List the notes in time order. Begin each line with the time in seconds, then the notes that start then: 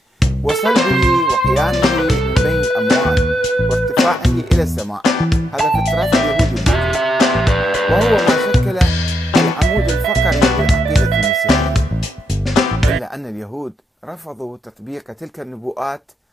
0.22 C2, kick, closed hi-hat
0.49 A4, closed hi-hat
0.65 B4
0.75 E3 A#3 C4 G4 C5, snare, closed hi-hat
0.90 C3
1.02 kick, closed hi-hat
1.29 muted fingered electric bass stroke, closed hi-hat
1.44 C2
1.56 D5, closed hi-hat
1.72 snare
1.83 E3 A#3 C4 G4 C5, snare, closed hi-hat
1.99 B4
2.10 C2 A4, kick, snare, closed hi-hat
2.36 B1 B4, kick, closed hi-hat
2.63 closed hi-hat
2.90 D#3 A3 C4 F#4, snare, closed hi-hat
3.05 D#2
3.17 kick, closed hi-hat
3.44 muted fingered electric bass stroke, closed hi-hat
3.59 A1
3.71 closed hi-hat
3.97 D#3 A3 C4 F#4, snare, closed hi-hat
4.25 B2, kick, closed hi-hat
4.51 E2, kick, closed hi-hat
4.78 closed hi-hat
5.05 E3 B3 D4 G4, snare, closed hi-hat
5.20 E3
5.32 kick, closed hi-hat
5.58 A5, muted fingered electric bass stroke, closed hi-hat
5.74 A1 G5
5.86 E5, closed hi-hat
6.02 D5
6.12 E3 A3 C4 G4 E5, snare, closed hi-hat
6.39 A1, kick, snare, closed hi-hat
6.55 snare
6.66 E1 G4 E5, kick, closed hi-hat
6.93 G4 E5, closed hi-hat
7.20 E3 B3 D4 G4 E5, snare, closed hi-hat
7.35 A1
7.47 B4 D5, kick, closed hi-hat
7.74 B4 D5, muted fingered electric bass stroke, closed hi-hat
7.89 A1
8.01 B4 D5, closed hi-hat
8.17 snare
8.27 D#3 A3 C4 F#4 B4, snare, closed hi-hat
8.54 B2, kick, closed hi-hat
8.81 E2, kick, crash
9.08 closed hi-hat
9.34 E3 G3 B3 D4 F#4, snare, closed hi-hat
9.61 E5, muted fingered electric bass stroke, kick, closed hi-hat
9.76 B1 D5
9.88 B4, closed hi-hat
10.04 E5
10.15 B1 E5, closed hi-hat
10.31 D5, snare
10.42 G3 B3 D4 F#4 B4, snare, closed hi-hat
10.57 D2 E5
10.69 E5, kick, closed hi-hat
10.85 D5
10.95 A1 B4, kick, closed hi-hat
11.12 E5
11.23 E5, closed hi-hat
11.49 D2 E3 B3 C4 G4, snare, closed hi-hat
11.76 kick, closed hi-hat
11.91 A1
12.03 closed hi-hat
12.18 muted fingered electric bass stroke
12.29 G1, closed hi-hat
12.46 snare
12.56 E3 B3 C4 G4, snare, closed hi-hat
12.71 A1
12.83 B4 E5, kick, closed hi-hat